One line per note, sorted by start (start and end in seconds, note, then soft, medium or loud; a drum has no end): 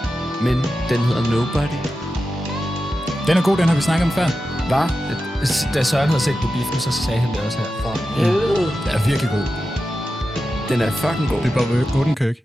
0.00 1.25 G3 medium
0.00 7.28 G3 medium
0.00 0.64 D4 medium
0.00 2.11 D4 medium
0.00 0.94 E4 medium
0.00 2.14 F#4 medium
0.00 3.24 B4 medium
0.00 7.29 B4 medium
0.00 kick medium
0.04 0.27 E1 medium
0.04 1.56 E3 medium
0.04 0.61 D5 medium
0.04 ride medium
0.34 ride soft
0.49 kick medium
0.64 0.88 A1 medium
0.64 1.55 D4 medium
0.64 0.97 C#5 medium
0.64 snare loud
0.64 ride medium
0.80 kick medium
0.95 1.84 E4 medium
0.95 ride medium
0.99 1.54 D5 medium
1.10 1.45 D2 medium
1.25 3.07 G3 medium
1.25 ride medium
1.55 1.90 G1 medium
1.55 3.37 D4 medium
1.55 kick medium
1.55 ride medium
1.70 snare soft
1.84 2.16 E4 medium
1.84 snare loud
1.84 ride medium
2.00 2.13 F#1 medium
2.00 snare soft
2.15 2.86 G1 medium
2.15 2.47 G2 medium
2.15 7.30 B3 medium
2.15 7.30 D4 medium
2.15 kick loud
2.15 ride medium
2.45 3.99 G2 medium
2.45 ride medium
2.49 3.05 C#5 medium
2.61 snare soft
2.76 ride medium
2.92 kick medium
3.07 3.31 C#2 medium
3.07 3.99 G3 medium
3.07 3.54 D5 medium
3.07 snare loud
3.07 ride medium
3.37 4.27 B3 medium
3.37 ride medium
3.53 3.88 E1 medium
3.53 3.69 C#5 medium
3.67 5.21 D3 medium
3.67 4.32 E5 medium
3.67 ride medium
3.98 4.33 B1 medium
3.98 5.50 G3 medium
3.98 kick medium
3.98 ride medium
4.28 5.80 B3 medium
4.28 4.60 F#5 medium
4.28 snare loud
4.28 ride medium
4.45 4.80 E1 medium
4.59 6.12 D4 medium
4.59 4.88 E5 medium
4.59 kick medium
4.59 ride medium
4.88 5.13 G1 medium
4.88 6.42 G2 medium
4.88 5.18 F#5 medium
4.88 kick loud
4.88 ride medium
5.19 5.50 G5 medium
5.19 ride soft
5.35 kick medium
5.49 5.74 C#2 medium
5.49 6.42 G3 medium
5.49 6.08 F#5 medium
5.49 snare loud
5.49 ride medium
5.66 kick medium
5.81 6.72 B3 medium
5.81 ride medium
5.97 6.32 E1 medium
6.09 7.33 D3 medium
6.09 6.98 B4 medium
6.09 ride medium
6.42 6.77 B1 medium
6.42 7.37 G3 medium
6.42 kick medium
6.42 ride medium
6.58 snare soft
6.72 7.34 B3 medium
6.72 snare loud
6.72 ride medium
6.88 7.23 E1 medium
6.88 snare soft
7.03 7.34 D4 medium
7.03 kick medium
7.03 ride medium
7.32 7.57 A1 medium
7.32 8.86 A2 medium
7.32 12.14 C#3 medium
7.32 12.14 G3 medium
7.32 9.74 E4 medium
7.32 12.14 A4 medium
7.32 kick loud
7.32 ride medium
7.37 7.94 C#5 medium
7.65 ride medium
7.79 kick medium
7.94 8.17 C#2 medium
7.94 8.85 G3 medium
7.94 8.51 D5 medium
7.94 snare loud
7.94 ride medium
8.24 9.14 C#4 medium
8.24 ride medium
8.39 8.74 G1 medium
8.55 10.07 E3 medium
8.55 9.17 E5 medium
8.55 ride medium
8.72 snare soft
8.85 9.20 C#2 medium
8.85 10.37 G3 medium
8.85 kick medium
8.85 ride medium
9.15 10.65 C#4 medium
9.15 9.78 F#5 medium
9.15 snare loud
9.15 ride medium
9.30 9.65 G1 medium
9.46 10.98 E4 medium
9.46 kick medium
9.46 ride medium
9.75 9.99 A1 medium
9.75 11.27 A2 medium
9.75 12.14 F#4 medium
9.75 10.36 D5 medium
9.75 kick loud
9.75 ride medium
10.07 ride medium
10.21 kick medium
10.35 10.60 C#2 medium
10.35 11.28 G3 medium
10.35 10.68 C#5 medium
10.35 snare loud
10.35 ride medium
10.52 kick medium
10.67 11.58 C#4 medium
10.67 11.25 E5 medium
10.67 ride medium
10.81 11.16 G1 medium
10.97 12.14 E3 medium
10.97 ride medium
11.28 11.63 C#2 medium
11.28 12.14 G3 medium
11.28 kick medium
11.28 ride medium
11.45 snare soft
11.59 12.14 C#4 medium
11.59 snare loud
11.59 ride medium
11.72 12.07 G1 medium
11.88 12.14 E4 medium
11.88 kick medium
11.88 ride medium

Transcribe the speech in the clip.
Men den hedder Nobody. Den er god, den har vi snakket om før. Var? Da Søren havde set det i biffen, så sagde han det også her. For helvede. Den er virkelig god. Den er fucking god. Det er Bob Odenkirk.